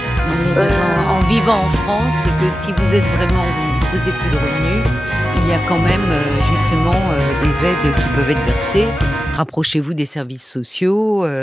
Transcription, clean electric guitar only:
0.04 B3 D#4 F4 A#4
0.17 muted clean electric guitar stroke
0.30 B3 D#4 F4 A#4
0.44 muted clean electric guitar stroke
0.57 muted clean electric guitar stroke
0.70 B3 D#4 F4 A#4
0.83 muted clean electric guitar stroke
0.96 muted clean electric guitar stroke
1.08 B3 D#4 F4 A#4
1.34 F#3 C#4 F4 A#4
1.47 F#3 C#4 F4 A#4
1.60 muted clean electric guitar stroke
1.73 F#3 C#4 F4 A#4
1.87 muted clean electric guitar stroke
2.00 muted clean electric guitar stroke
2.13 F#3 C#4 F4 A#4
2.38 F#3 C#4 F4 A#4
2.51 muted clean electric guitar stroke
2.65 muted clean electric guitar stroke
2.78 muted clean electric guitar stroke
2.90 muted clean electric guitar stroke
3.03 F#3 C#4 F4 A#4
3.17 F#3 C#4 F4 A#4
3.30 muted clean electric guitar stroke
3.41 F#3 B3 D#4 G#4
3.55 F#3 B3 D#4 G#4
3.68 muted clean electric guitar stroke
3.80 F#3 B3 D#4 G#4
3.94 muted clean electric guitar stroke
4.07 muted clean electric guitar stroke
4.19 F#3 B3 D#4 G#4
4.33 muted clean electric guitar stroke
4.46 F#3 B3 D#4 G#4
4.72 muted clean electric guitar stroke
4.85 muted clean electric guitar stroke
4.97 muted clean electric guitar stroke
5.10 F#3 C4 D#4 G#4
5.24 F#3 C4 D#4 G#4
5.36 muted clean electric guitar stroke
5.49 F#3 C4 D#4 G#4
5.62 F#3 C4 D#4 G#4
5.76 muted clean electric guitar stroke
5.89 F#3 C4 D#4 G#4
6.02 muted clean electric guitar stroke
6.15 muted clean electric guitar stroke
6.28 F#3 C4 D#4 G#4
6.41 muted clean electric guitar stroke
6.55 F#3 C4 D#4 G#4
6.80 muted clean electric guitar stroke
6.93 muted clean electric guitar stroke
7.06 muted clean electric guitar stroke
7.19 B3 D#4 F4 A#4
7.33 B3 D#4 F4 A#4
7.46 muted clean electric guitar stroke
7.59 B3 D#4 F4 A#4
7.71 B3 D#4 F4 A#4
7.84 muted clean electric guitar stroke
7.97 B3 D#4 F4 A#4
8.10 muted clean electric guitar stroke
8.23 muted clean electric guitar stroke
8.35 B3 D#4 F4 A#4
8.61 B3 D#4 F4 A#4
8.74 muted clean electric guitar stroke
8.87 muted clean electric guitar stroke
9.00 muted clean electric guitar stroke
9.12 B3 D#4 F4 A#4
9.25 muted clean electric guitar stroke

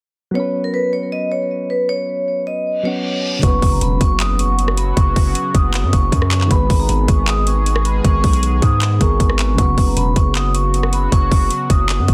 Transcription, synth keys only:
0.31 F#3 B3
0.37 C#4 B4
2.83 F#3 B3 C#4
2.87 F#4
3.39 C#3 F#3
3.43 B3 F#4
3.47 B4
6.47 D#3 G#3
6.51 B3 G#4
6.55 B4
8.99 D#3 G#3 B3 G#4
9.03 A#4
9.54 C#3 F#3
9.58 B3 F#4
9.63 B4

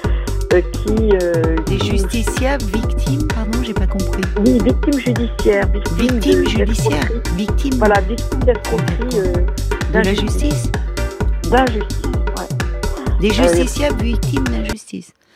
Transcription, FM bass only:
0.04 G1
0.27 G1
0.74 G1
0.88 G1
1.67 G1
1.81 G2
1.90 G1
2.13 G1
2.60 G1
2.74 G1
2.97 G1
3.20 G1
3.53 A#1
3.76 G1
4.00 G1
4.46 G1
4.60 G1
5.39 D1
5.62 G1
5.86 G1
6.32 G1
6.46 G1
6.69 G1
6.92 G1
7.25 A#1
7.48 G1
7.72 G1
8.18 G1
8.32 G1
8.65 A#1
9.25 G1
9.34 G1
9.58 G1
10.04 G1
10.18 G1
10.41 G1
10.64 G1
10.97 A#1
11.20 G1
11.44 G1
11.90 G1
12.04 G1
12.83 D1
13.06 G1
13.30 G1
13.76 G1
13.90 G1
14.13 G1
14.36 G1
14.69 A#1

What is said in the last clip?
euh, qui euh, des justiciables victimes, pardon, j'ai pas compris. Oui, victimes judiciaires, victimes, victimes judiciaires, victimes. Voilà, victimes d'escroquerie euh, de la justice? D'injustice, ouais. Des justiciables victimes d'injustice.